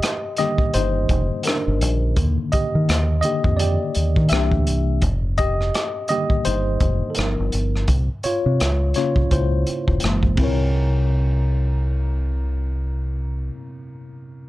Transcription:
Already playing: G4 D#5
0.02 cross-stick, closed hi-hat
0.36 D3 D#3 G3 A#3 G4 D#5, cross-stick, closed hi-hat
0.58 kick
0.74 G1 D#4 C5, closed hi-hat
1.09 F1, kick, closed hi-hat
1.43 D4 A#4, closed hi-hat
1.47 cross-stick
1.68 G1
1.81 A#1, closed hi-hat
2.16 D#2 D3 D#3 A#3, kick, closed hi-hat
2.52 G4 D#5, muted fingered electric bass stroke, kick, closed hi-hat
2.75 D#3
2.89 D#2, cross-stick, closed hi-hat
3.21 D3 D#3 A#3 G4 D#5, closed hi-hat
3.44 F2, kick
3.57 G4 D5, closed hi-hat
3.95 D#2, closed hi-hat
4.16 D#3, kick
4.29 C2 E3 A#3 D4 E5, closed hi-hat
4.33 G4, cross-stick
4.52 D2, kick
4.67 C2, closed hi-hat
5.02 F1, kick, closed hi-hat
5.38 G4 D#5, kick, closed hi-hat
5.61 cross-stick
5.74 cross-stick, closed hi-hat
6.08 D3 D#3 G3 A#3 G4 D#5, closed hi-hat
6.30 kick
6.45 G1 D#4 C5, closed hi-hat
6.80 F1, kick, closed hi-hat
7.10 A4
7.15 G1 F3 B3 D#4 A#4, closed hi-hat
7.19 cross-stick
7.40 G1
7.52 G1, closed hi-hat
7.76 cross-stick
7.88 C2, kick, closed hi-hat
8.23 F4 C#5, muted fingered electric bass stroke, closed hi-hat
8.46 C3
8.60 C#2, cross-stick, closed hi-hat
8.94 C#3 A#3 C#4 F4 C#5, cross-stick, closed hi-hat
9.16 C2, kick
9.31 C#2 E4 C5, kick, closed hi-hat
9.67 closed hi-hat
9.88 E1, kick
10.00 F#1 E3 G#3, closed hi-hat
10.04 A#3, cross-stick
10.23 kick
10.36 C2 C3 C4 E4, kick, ride
10.42 A#4 C#5

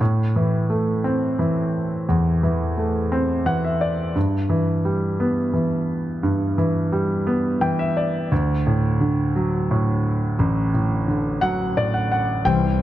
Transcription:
0.01 A2
0.36 E3
0.70 A3
1.04 C4
1.39 E3
2.09 E2
2.43 E3
2.77 A3
3.12 C4
3.46 E3 F#5
3.65 E5
3.81 D5
4.15 G2
4.50 E3
4.85 G3
5.20 B3
5.54 E3
6.23 G2
6.58 E3
6.92 G3
7.27 B3
7.61 E3 G5
7.79 E5
7.97 D5
8.32 D2
8.67 A2
9.01 D3
9.36 F#3
9.71 A2
10.39 A1
10.74 A2
11.08 D3
11.41 F#3 F#5
11.77 A2 D5
11.94 F#5
12.12 F#5
12.45 C2 C3 E3 G3 C4 E4 C5 G5
12.63 G3 C4 E4 C5

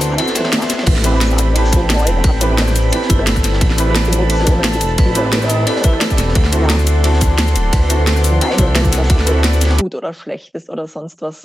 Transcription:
Already playing: D2 C4 E4 F#4 A4 B4 D5 F#5 A5 C6
0.01 open hi-hat, ride, cabasa
0.16 C4 E4 F#4 A4, closed hi-hat, ride
0.21 A4
0.28 snare, cabasa
0.35 E5, snare, closed hi-hat, ride, cabasa
0.45 cross-stick, snare, ride
0.52 snare, closed hi-hat, ride
0.62 snare, ride, cabasa
0.70 snare, closed hi-hat, ride, cabasa
0.78 snare, ride
0.86 A1 C4 A4 G5 B5, kick, closed hi-hat, ride, ride bell, crash
0.96 snare
1.03 C4 E4 G4 B4, cross-stick, closed hi-hat, ride, ride bell, cabasa
1.11 C4 E4 G4
1.16 B4
1.21 D5, snare, closed hi-hat, ride, ride bell
1.31 cabasa
1.38 closed hi-hat, ride, ride bell, cabasa
1.53 C4 E4 G4 A5, closed hi-hat, ride, ride bell
1.58 B4
1.64 snare
1.72 kick, snare, closed hi-hat, ride, ride bell, cabasa
1.90 A4, snare, closed hi-hat, ride, ride bell
1.99 ride, cabasa
2.07 E1, closed hi-hat, ride, ride bell, cabasa
2.24 A1 B4, kick, closed hi-hat, ride, ride bell
2.40 C4 E4 G4 B4, cross-stick, closed hi-hat, ride, ride bell, cabasa
2.48 A1 C4 E4 G4
2.53 B4
2.58 D5, snare, closed hi-hat, ride, ride bell
2.68 cross-stick, snare, cabasa
2.76 open hi-hat, ride, ride bell, cabasa
2.90 C4 E4 G4 A4, closed hi-hat, ride, ride bell
2.95 B4
3.02 snare
3.10 G1 E4, kick, closed hi-hat, ride, ride bell, cabasa
3.19 cross-stick
3.27 A4, snare, closed hi-hat, ride, ride bell
3.36 kick, ride, cabasa
3.44 A4, snare, closed hi-hat, ride, ride bell, cabasa
3.53 snare
3.61 A1 A4 A5, kick, closed hi-hat, ride, ride bell
3.70 snare
3.77 C4 E4 G4 B4, cross-stick, closed hi-hat, ride, ride bell, cabasa
3.85 C4 E4 G4
3.90 B4
3.95 D5, snare, closed hi-hat, ride, ride bell
4.05 cabasa
4.13 closed hi-hat, ride, ride bell, cabasa
4.27 C4 E4 G4 A5, closed hi-hat, ride, ride bell
4.32 B4
4.39 snare
4.47 kick, snare, closed hi-hat, ride, ride bell, cabasa
4.64 A4, snare, closed hi-hat, ride, ride bell
4.73 ride, cabasa
4.80 E1, closed hi-hat, ride, ride bell, cabasa
4.98 A1 B4, kick, closed hi-hat, ride, ride bell
5.14 C4 E4 G4 B4, cross-stick, closed hi-hat, ride, ride bell, cabasa
5.22 A1 C4 E4 G4
5.27 B4
5.32 D5, snare, closed hi-hat, ride, ride bell
5.42 cross-stick, snare, cabasa
5.49 open hi-hat, ride, ride bell, cabasa
5.65 C4 E4 G4 A4, closed hi-hat, ride, ride bell
5.69 B4
5.76 snare
5.84 E4, kick, closed hi-hat, ride, ride bell, cabasa
5.93 cross-stick
6.01 A4, snare, closed hi-hat, ride, ride bell
6.09 C4 E4 G4 D5, kick, ride, cabasa
6.18 E1 A4, snare, closed hi-hat, ride, ride bell, cabasa
6.28 snare
6.35 D2 A4 D5 F#5 C6, kick, closed hi-hat, ride, ride bell
6.45 snare
6.51 C4 E4 F#4 A4, cross-stick, closed hi-hat, ride, ride bell, cabasa
6.59 C4 E4 F#4
6.64 A4
6.69 D5, snare, closed hi-hat, ride, ride bell
6.79 cabasa
6.87 closed hi-hat, ride, ride bell, cabasa
7.02 C4 E4 F#4 A5, closed hi-hat, ride, ride bell
7.07 A4
7.13 snare
7.21 kick, snare, closed hi-hat, ride, ride bell, cabasa
7.38 A4, snare, closed hi-hat, ride, ride bell
7.48 ride, cabasa
7.55 D1, closed hi-hat, ride, ride bell, cabasa
7.73 D2 B4, kick, closed hi-hat, ride, ride bell
7.89 C4 E4 F#4 A4, cross-stick, closed hi-hat, ride, ride bell, cabasa
7.96 D2 C4 E4 F#4
8.01 A4
8.07 D5, snare, closed hi-hat, ride, ride bell
8.16 cross-stick, snare, cabasa
8.24 open hi-hat, ride, ride bell, cabasa
8.39 C4 E4 F#4 A4, closed hi-hat, ride, ride bell
8.44 A4
8.50 snare
8.58 C2 E4, kick, closed hi-hat, ride, ride bell, cabasa
8.68 cross-stick
8.75 A4, snare, closed hi-hat, ride, ride bell
8.85 kick, ride, cabasa
8.93 A4, snare, closed hi-hat, ride, ride bell, cabasa
9.03 snare
9.10 D2 A4 B5, kick, closed hi-hat, ride, ride bell
9.19 snare
9.26 C4 E4 F#4 A4, cross-stick, closed hi-hat, ride, ride bell, cabasa
9.34 C4 E4 F#4
9.39 A4
9.43 D5, snare, closed hi-hat, ride, ride bell
9.53 cabasa
9.61 snare, closed hi-hat, ride, ride bell, cabasa
9.65 snare, ride
9.70 snare, ride
9.76 C4 E4 A5, closed hi-hat, ride, ride bell

